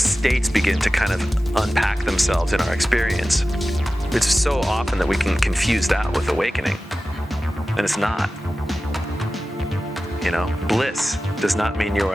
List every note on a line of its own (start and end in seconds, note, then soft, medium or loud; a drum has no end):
0.00 6.37 D3 medium
0.00 2.30 A3 medium
0.00 6.37 F4 medium
0.05 0.26 A1 medium
0.05 0.12 G2 loud
0.05 snare medium
0.05 open hi-hat medium
0.19 closed hi-hat soft
0.30 0.38 F2 medium
0.30 kick loud
0.30 closed hi-hat medium
0.44 0.51 D2 medium
0.44 closed hi-hat soft
0.56 0.63 D2 medium
0.56 0.77 D2 loud
0.56 snare medium
0.56 open hi-hat loud
0.69 0.79 D2 medium
0.69 closed hi-hat soft
0.81 0.89 D#2 loud
0.81 kick loud
0.81 clap loud
0.81 closed hi-hat medium
0.95 1.01 D#2 medium
0.95 closed hi-hat soft
1.07 1.28 D2 loud
1.07 1.14 A2 loud
1.07 open hi-hat medium
1.20 snare soft
1.20 closed hi-hat soft
1.32 kick loud
1.32 closed hi-hat medium
1.46 1.50 D2 loud
1.46 closed hi-hat soft
1.57 1.79 D2 medium
1.57 1.65 G2 loud
1.57 open hi-hat loud
1.71 closed hi-hat soft
1.83 1.91 F2 medium
1.83 kick loud
1.83 clap loud
1.83 closed hi-hat medium
1.97 2.03 D2 medium
1.97 closed hi-hat soft
2.08 2.30 A1 medium
2.08 2.16 D2 medium
2.08 snare medium
2.08 open hi-hat medium
2.22 2.32 D2 medium
2.22 closed hi-hat soft
2.34 2.41 D#2 loud
2.34 6.37 G3 medium
2.34 kick loud
2.34 closed hi-hat loud
2.48 2.54 D#2 medium
2.48 closed hi-hat soft
2.59 2.81 D2 loud
2.59 2.67 A2 loud
2.59 snare medium
2.59 open hi-hat loud
2.73 closed hi-hat soft
2.85 kick loud
2.85 clap loud
2.85 closed hi-hat loud
2.98 3.02 D2 loud
2.98 closed hi-hat soft
3.10 3.31 D2 loud
3.10 3.18 G2 loud
3.10 open hi-hat medium
3.24 snare soft
3.24 closed hi-hat soft
3.35 3.43 F2 medium
3.35 kick loud
3.35 closed hi-hat medium
3.49 3.56 D2 medium
3.49 closed hi-hat soft
3.61 3.82 D2 medium
3.61 3.69 D2 medium
3.61 open hi-hat loud
3.75 3.84 D2 medium
3.75 closed hi-hat soft
3.86 3.94 D#2 loud
3.86 kick loud
3.86 clap loud
3.86 closed hi-hat loud
4.00 4.06 D#2 medium
4.00 closed hi-hat soft
4.12 4.33 A1 medium
4.12 4.19 A2 loud
4.12 snare medium
4.12 open hi-hat medium
4.26 closed hi-hat soft
4.37 kick loud
4.37 closed hi-hat loud
4.51 4.55 D2 loud
4.51 closed hi-hat soft
4.63 4.84 D2 loud
4.63 4.70 G2 loud
4.63 snare medium
4.63 open hi-hat loud
4.76 closed hi-hat soft
4.88 4.96 F2 medium
4.88 kick loud
4.88 snare medium
4.88 clap loud
4.88 closed hi-hat loud
5.02 5.08 D2 medium
5.02 closed hi-hat soft
5.13 5.21 D2 medium
5.13 5.35 D2 loud
5.13 clap soft
5.13 open hi-hat medium
5.27 5.37 D2 medium
5.27 snare soft
5.27 closed hi-hat soft
5.39 5.46 D#2 loud
5.39 kick loud
5.39 closed hi-hat loud
5.53 5.59 D#2 medium
5.53 closed hi-hat soft
5.64 5.86 D2 loud
5.64 5.72 A2 loud
5.64 open hi-hat loud
5.78 closed hi-hat soft
5.90 5.94 D2 medium
5.90 kick loud
5.90 clap loud
5.90 closed hi-hat loud
6.03 6.17 F2 medium
6.03 closed hi-hat soft
6.15 6.23 D2 loud
6.15 6.37 D2 medium
6.15 clap medium
6.15 open hi-hat medium
6.29 clap loud
6.29 closed hi-hat soft
6.41 12.13 D3 medium
6.41 12.13 A3 medium
6.41 12.13 D4 medium
6.41 12.13 F4 medium
6.54 6.58 D2 loud
6.64 6.74 G2 loud
6.64 12.13 F5 medium
6.64 snare medium
6.72 12.13 A4 medium
6.91 6.99 F2 medium
6.91 clap loud
7.05 7.12 D2 medium
7.17 7.24 D2 medium
7.31 7.40 D2 medium
7.31 snare soft
7.42 7.50 D#2 loud
7.56 7.62 D#2 medium
7.68 7.75 A2 loud
7.93 clap loud
8.07 8.11 D2 loud
8.18 8.26 G2 loud
8.18 snare medium
8.44 8.52 F2 medium
8.58 8.64 D2 medium
8.69 8.77 D2 medium
8.69 snare medium
8.83 8.93 D2 medium
8.95 9.02 D#2 loud
8.95 clap loud
9.09 9.15 D#2 medium
9.20 9.28 A2 loud
9.20 clap soft
9.34 snare soft
9.59 9.63 D2 loud
9.71 9.79 G2 loud
9.96 10.04 F2 medium
9.96 clap loud
10.10 10.17 D2 medium
10.22 10.29 D2 medium
10.22 snare medium
10.36 10.45 D2 medium
10.47 10.55 D#2 loud
10.61 10.68 D#2 medium
10.73 10.80 A2 loud
10.73 snare medium
10.98 clap loud
11.12 11.16 D2 loud
11.24 11.31 G2 loud
11.37 snare soft
11.49 11.57 F2 medium
11.63 11.69 D2 medium
11.74 11.82 D2 medium
11.88 11.98 D2 medium
12.00 12.07 D#2 loud
12.00 clap loud